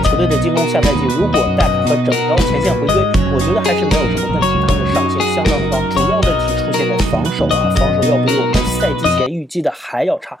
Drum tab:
HH |xxxxxx|xxxxxx|xxxxxx|xxxxxx|
SD |---o--|---o--|---o--|---o--|
BD |o--o--|o--o--|o--o--|o--o--|

HH |xxxxxx|xxxxxx|
SD |---o--|---o--|
BD |o--o--|o--o--|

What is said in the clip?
球队的进攻下赛季如果 Dak 和整条前线回归，我觉得还是没有什么问题。他们的上限相当的高，主要问题出现在防守啊，防守要比我们赛季前预计的还要差。